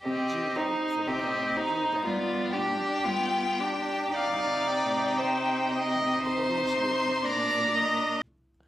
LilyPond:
<<
  \new Staff \with { instrumentName = "Violin" } { \time 4/4 \key c \minor \tempo 4 = 59 ees''8 c''8 ees''8 c''8 d''8 g''4. | f''8 g''4. c'''4 bes''4 | }
  \new Staff \with { instrumentName = "Violin" } { \time 4/4 \key c \minor g'8 ees'8 g'8 ees'8 f'8 g'8 f'8 g'8 | d''4 c''8 ees''8 c''4 d''8 ees''8 | }
  \new Staff \with { instrumentName = "Viola" } { \time 4/4 \key c \minor c'8 ees'8 c'8 ees'8 b8 d'8 b8 d'8 | ees'2 ees'4 d'4 | }
  \new Staff \with { instrumentName = "Cello" } { \clef bass \time 4/4 \key c \minor c4 c4 g,4 g,4 | c2. bes,4 | }
>>